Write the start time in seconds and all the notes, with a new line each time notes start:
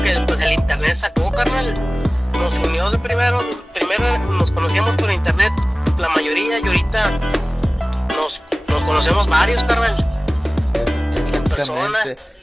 Already playing: B1
0.15 D4 E4 G4 B4 F#5
0.28 snare, closed hi-hat
0.45 G1 E5
0.58 kick, closed hi-hat
0.87 kick, closed hi-hat
1.17 E1, kick, snare, closed hi-hat
1.33 D5
1.46 D4 E4 G4 B4, snare, closed hi-hat
1.76 E1, closed hi-hat
2.05 B1, kick, closed hi-hat
2.34 D4 F#4 A4 B4, closed hi-hat
2.51 D4 F#4 A4 B4
2.64 B1, snare, closed hi-hat
2.93 kick, closed hi-hat
3.09 F#2 E5
3.23 closed hi-hat
3.40 D4 F#4 A4 C#5
3.52 snare, closed hi-hat
3.81 snare, closed hi-hat
3.98 B1 D4 F#4 A4 B4, kick
4.10 A5, closed hi-hat
4.28 F#2
4.40 kick, closed hi-hat
4.69 D4 F#4 A4 B4, closed hi-hat
4.86 D4 F#4 A4 B4 A5
4.99 A5, snare, closed hi-hat
5.16 D2
5.28 kick, closed hi-hat
5.45 B5
5.58 B1 B5, kick, closed hi-hat
5.75 D2
5.87 kick, snare, closed hi-hat
6.16 D4 F#4 A4 B4, snare, closed hi-hat
6.46 closed hi-hat
6.63 B1 B5
6.75 E1 B5, kick, closed hi-hat
6.98 closed hi-hat
7.04 D4 E4 G4 B4
7.21 D4 E4 G4 B4
7.34 E1, snare, closed hi-hat
7.63 kick, closed hi-hat
7.81 B1 E5
7.93 closed hi-hat
8.10 D4 E4 G4 C#5, snare
8.22 closed hi-hat
8.52 snare, closed hi-hat
8.68 E2 D4 E4 G4 B4, kick
8.81 A5, closed hi-hat
8.98 B1
9.11 kick, closed hi-hat
9.28 snare
9.40 D4 E4 G4 B4, closed hi-hat
9.57 D4 E4 G4 B4 F#5, closed hi-hat
9.70 snare, closed hi-hat
9.86 G1 E5
9.99 kick, closed hi-hat
10.28 D2, kick, snare, closed hi-hat
10.45 snare
10.58 kick, closed hi-hat
10.75 D5, snare, closed hi-hat
10.87 D2 D4 E4 G4 B4, snare, closed hi-hat
11.16 E1, snare, closed hi-hat
11.34 snare
11.46 B1, kick, closed hi-hat, crash